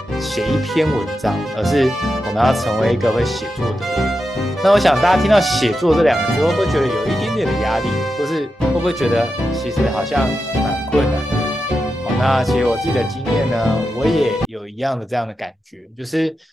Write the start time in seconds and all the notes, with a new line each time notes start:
0.08 C2 C3 D#3 G3 C4 G4 C5
0.28 G#4 C5
0.47 G#1 D#3 G#3 C4 D#4 G#4
0.68 G#4 B4
0.86 D#2 D#3 G#3 C4 D#4 G#4
1.07 G#4 C5
1.24 G#1 D#3 G#3 C4 D#4 G#4
1.45 G#4 C5
1.63 F2 C3 F3 A3 C4 F4 C5 F5
1.83 A4 D5
2.02 C2 C3 F3 A3 C4 F4
2.23 A4 C5
2.41 F2 C3 F3 A3 C4 F4 A4 D5
2.61 F1 C5 D#5
2.79 G1 B2 D3 G3 B3 G4 B4 D5
3.00 G#4 C5
3.19 D2 B2 D3 G3 B3 G4 B4
3.40 G#4 C5
3.58 G1 B2 D3 G3 B3 G4 B4 D5
3.78 C5 F5
3.96 C2 C3 D#3 G3 C4 D#4 G4
4.17 C5 D#5
4.35 G1 C3 D#3 G3 C4 D#4 G4
4.56 B4 D5
4.74 C2 C3 D#3 G3 C4 D#4 G4 C5
4.94 C2 A4 D5
5.12 D2 D3 A3 C4 D4 F#4
5.33 D5 F#5
5.51 A1 D3 A3 C4 D4 F#4
5.72 C5 E5
5.89 D2 D3 A3 C4 D4 F#4 A4 D5
6.09 F1 D5 F5
6.27 G1 B2 D3 G3 B3 D4 G4
6.48 B4 D#5
6.66 D2 B2 D3 G3 B3 D4 G4
6.87 B4 D5
7.05 G1 B2 D3 G3 B3 D4 G4 B4 D#5
7.25 A#1 B4 D5
7.44 C2 C3 D#3 G3 C4 D#4 G4 C5
7.83 G1 C3 D#3 G3 C4 D#4 G4
8.61 C2 C3 E3 G3 C4 D4 E4 C5
8.81 D5
9.00 G1 C3 E3 G3 C4 D4 E4
9.38 C2 C3 E3 G3 C4 D4 E4 C5
9.76 C#2 C#3 E3 A3 C#4 G4
9.81 C#5
10.15 C#2 C#3 E3 A3 C#4 G4 E5
10.54 C#2 C#3 E3 A3 C#4 G4 G5
10.73 C2
10.92 D2 D3 A3 D4 F#4 C5
11.14 D5
11.31 A1 D3 A3 D4 F#4
11.70 D2 D3 A3 D4 F#4 C5
11.90 F1
12.09 G1 B2 D3 G3 B3 D4 G4 B4
12.47 D2 B2 D3 G3 B3 D4 G4 B4
12.68 G5
12.86 G1 B2 D3 G3 B3 D4 G4
13.05 G1
13.25 A1 E3 A3 B3 E4 A4 B4
13.45 C5
13.64 E1 E3 A3 B3 E4 A4
14.03 A1 E3 A3 B3 E4 A4 B4
14.41 A1 F3 G3 A3 F4 G4 C5